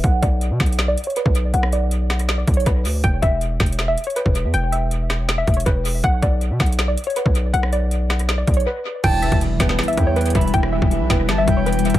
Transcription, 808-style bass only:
\new Staff \with { instrumentName = "808-style bass" } { \clef bass \time 4/4 \key e \dorian \tempo 4 = 160 b,,8 b,,8. b,16 b,,4 r8. b,,8. | b,,2~ b,,8 b,,8 b,,8 d,8 | e,,8 e,,4 e,,4 r8. e,,8 e,16 | e,,2~ e,,8 e,,8 e,,4 |
b,,8 b,,8. b,16 b,,4 r8. b,,8. | b,,2~ b,,8 b,,8 r4 | e,,8. e,,8. e,,8 r8 e,4 e,,8 | e,,8. e,,8 b,,16 e,,8 g,,8 e,,4~ e,,16 e,,16 | }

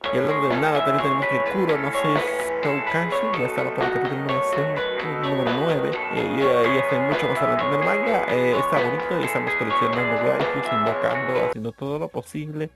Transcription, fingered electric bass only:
\new Staff \with { instrumentName = "Fingered electric bass" } { \clef bass \time 7/8 \key e \major \tempo 4 = 127 a,,4. a,,8 a,,8 a,,4 | a,4. a,,8 a,,4. | b,,4. b,,8 b,,8 b,,4 | b,4. b,,8 b,,4. |
e,4. e,8 e,8 e,4 | e4. e,8 e,4. | e,4. e,8 e,8 e,4 | }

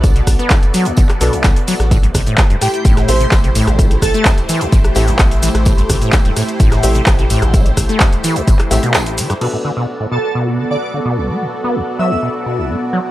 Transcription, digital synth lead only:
\new Staff \with { instrumentName = "Digital synth lead" } { \time 4/4 \key a \mixolydian \tempo 4 = 128 r1 | r4. g'16 g'16 r8 c''16 r4 r16 | r8 a'16 a'16 r2. | r1 |
r1 | r4. a'16 a'16 r8. d''16 d''16 r8. | r4. e''16 e''16 r2 | }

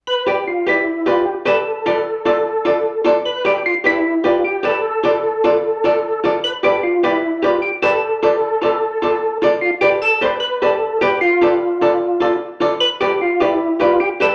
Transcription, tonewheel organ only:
\new Staff \with { instrumentName = "Tonewheel organ" } { \time 4/4 \key g \mixolydian \tempo 4 = 151 b'8 g'8 f'8 e'4 f'8 g'8 a'8~ | a'2.~ a'8 r8 | b'8 g'8 f'8 e'4 f'8 g'8 a'8~ | a'2.~ a'8 r8 |
b'8 g'8 f'8 e'4 f'8 g'8 a'8~ | a'2.~ a'8 r8 | f'8 g'8 a'8 c''8 b'8 a'4 g'8 | f'2. r4 |
b'8 g'8 f'8 e'4 f'8 g'8 a'8 | }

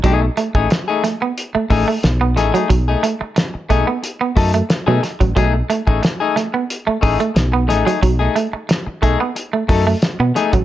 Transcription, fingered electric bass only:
\new Staff \with { instrumentName = "Fingered electric bass" } { \clef bass \time 4/4 \key b \mixolydian \tempo 4 = 90 b,,8 r16 a,,16 r4. a,,16 r16 b,,8 a,,16 r16 | b,,8 r4 b,,16 r8. fis,8 r16 b,16 r16 a,,16 | b,,8 r16 a,,16 r4. a,,16 r16 b,,8 a,,16 r16 | b,,8 r4 b,,16 r8. fis,8 r16 b,16 r16 a,,16 | }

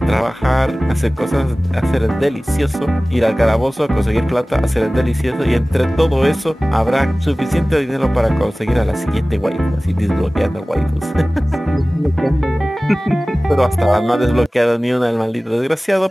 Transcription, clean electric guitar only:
\new Staff \with { instrumentName = "Clean electric guitar" } { \time 4/4 \key d \dorian \tempo 4 = 116 <f c' e' a'>16 r8 <f c' e' a'>16 r16 <f c' e' a'>16 <f c' e' a'>16 r8 <f c' e' a'>16 <f c' e' a'>16 r8. <f c' e' a'>16 r16 | <g b d' g'>16 r8 <g b d' g'>16 r16 <g b d' g'>16 <g b d' g'>16 r8 <g b d' g'>16 <g b d' g'>16 r8. <g b d' g'>16 r16 | <f c' e' a'>16 r8 <f c' e' a'>16 r16 <f c' e' a'>16 <f c' e' a'>16 r8 <f c' e' a'>16 <f c' e' a'>16 r8 <f c' e' a'>16 <f c' e' a'>16 r16 | <g b d' g'>16 r8 <g b d' g'>16 r16 <g b d' g'>16 <g b d' g'>16 r8 <g b d' g'>16 <g b d' g'>16 r8. <g b d' g'>16 r16 |
<f c' e' a'>16 r8 <f c' e' a'>16 r16 <f c' e' a'>16 <f c' e' a'>8 r16 <f c' e' a'>16 <f c' e' a'>16 r8. <f c' e' a'>16 r16 | <e b d' g'>16 r8 <e b d' g'>16 r16 <e b d' g'>16 <e b d' g'>16 r8 <e b d' g'>16 <e b d' g'>16 r8. <e b d' g'>16 r16 | \tuplet 3/2 { a'8 g'8 a'8 g'8 f'8 a'8 g'4 f'8~ f'8 d'4 } | }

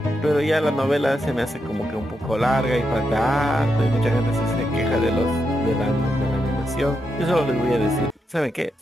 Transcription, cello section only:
\new Staff \with { instrumentName = "Cello section" } { \clef bass \time 3/4 \key cis \minor \tempo 4 = 156 gis,8 gis,8 gis,8 gis,8 gis,8 gis,8 | dis,8 dis,8 dis,8 dis,8 dis,8 dis,8 | cis2. | a,2. |
e,2. | c2~ c8 r8 | cis2. | }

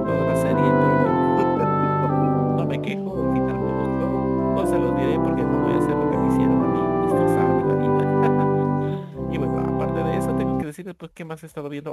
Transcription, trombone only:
\new Staff \with { instrumentName = "Trombone" } { \clef bass \time 3/4 \key c \major \tempo 4 = 119 c2 c4 | b,4 b,4. r8 | e8 g4. g4 | f4 e8 d4. |
e8 e4. f4 | g2~ g8 r8 | e2. | }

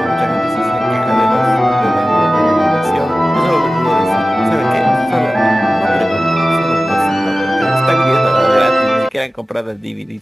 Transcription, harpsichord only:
<<
  \new Staff \with { instrumentName = "Harpsichord" } { \time 12/8 \key e \minor \tempo 4. = 79 r16 e''16 g'16 e'16 b'16 e''16 g'16 a'16 g'16 e''16 b'16 e'16 r16 b'16 dis'16 b16 a'16 b'16 dis'16 e'16 dis'16 b'16 a'16 b16 | r16 e''16 g'16 e'16 b'16 e''16 g'16 a'16 g'16 e''16 b'16 e'16 b16 e''16 g'16 e'16 b'16 e''16 g'16 a'16 g'16 e''16 b'16 e'16 | r16 e''16 g'16 e'16 b'16 e''16 g'16 a'16 g'16 e''16 b'16 e'16 r16 c''16 e'16 c'16 a'16 c''16 e'16 fis'16 e'16 c''16 a'16 c'16 | }
  \new Staff \with { instrumentName = "Harpsichord" } { \clef bass \time 12/8 \key e \minor e,8 g,8 a,8 b,8 a,8 c8 b,8 g,8 e,8 dis,8 e,8 fis,8 | e,8 d,8 e,8 fis,8 g,8 a,8 b,8 c8 b,8 a,8 g,8 fis,8 | e,4. g,4. c4. c'4. | }
>>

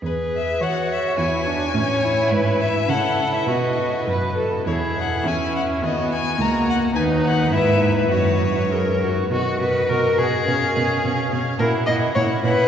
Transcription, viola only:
\new Staff \with { instrumentName = "Viola" } { \time 2/4 \key e \major \tempo 4 = 105 gis'4 fis'4 | e'8 d'8 cis'8 e'8~ | e'4 e'4 | fis'4 b'8 a'8 |
\key b \major e'4 cis'4 | b4 ais4 | dis'4 e'4 | fis'4 gis'8 fis'8 |
fis'8 fis'8 fis'8 fis'8 | cis'8 cis'8 cis'8 cis'8 | e'8 e'8 e'8 e'8 | }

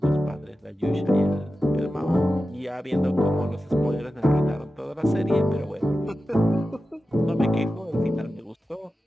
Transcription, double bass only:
\new Staff \with { instrumentName = "Double bass" } { \clef bass \time 4/4 \key d \major \tempo 4 = 114 d,8 r4 a,,8 g,,8 r8 d,8 r8 | fis,,8 r4 fis,,8 g,,8 r8 d,8 r8 | d,8 r4 a,,8 g,,8 r8 d,8 r8 | a,,8 r4 e,,8 a,,8 r8 e,,8 r8 | }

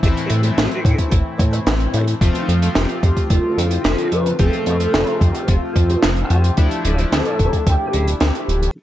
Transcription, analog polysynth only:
\new Staff \with { instrumentName = "Analog polysynth" } { \time 4/4 \key f \lydian \tempo 4 = 110 <a, e a c' e'>8. <a, e a c' e'>2.~ <a, e a c' e'>16 | <f a c' f'>8. <f a c' f'>2.~ <f a c' f'>16 | <f a c' f'>8. <f a c' f'>2.~ <f a c' f'>16 | <f a d' e'>8. <f a d' e'>2.~ <f a d' e'>16 | }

